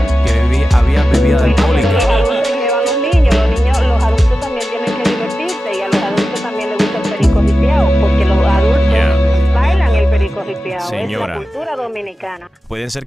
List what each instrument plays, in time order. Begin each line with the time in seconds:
Already playing: violin section B3 C#4 C#5, soft synth lead E5
0.08 analog synth bass C#2, maracas
0.27 analog synth bass C#2, closed hi-hat, maracas
0.53 maracas
0.71 analog synth bass C#2, violin section A4, kick, closed hi-hat, maracas
0.96 snare
1.13 reed electric piano C#3 A3 B3 E4, soft synth lead B4, closed hi-hat, maracas
1.39 maracas
1.57 snare, closed hi-hat, maracas
1.82 analog synth bass F#2, snare, maracas
2.00 analog synth bass G#1, soft synth lead C#5, closed hi-hat, maracas
2.25 maracas
2.44 closed hi-hat, maracas
2.69 maracas
2.86 closed hi-hat, maracas
3.12 analog synth bass B1, kick, maracas
3.31 snare, closed hi-hat, maracas
3.56 analog synth bass C#2, maracas
3.74 analog synth bass C#2, maracas
4.00 maracas
4.18 kick, closed hi-hat, maracas
4.42 maracas
4.61 closed hi-hat, maracas
4.87 snare, maracas
5.05 snare, closed hi-hat, maracas
5.30 maracas
5.49 closed hi-hat, maracas
5.73 maracas
5.92 snare, closed hi-hat, maracas
6.17 snare, closed hi-hat, maracas
6.36 closed hi-hat, maracas
6.61 maracas
6.79 snare, closed hi-hat, maracas
7.04 snare, maracas
7.20 analog synth bass C#2, reed electric piano C#3 G#3 B3, violin section B3 E4 C#5, kick, maracas
7.24 reed electric piano E4, soft synth lead C#5
7.47 maracas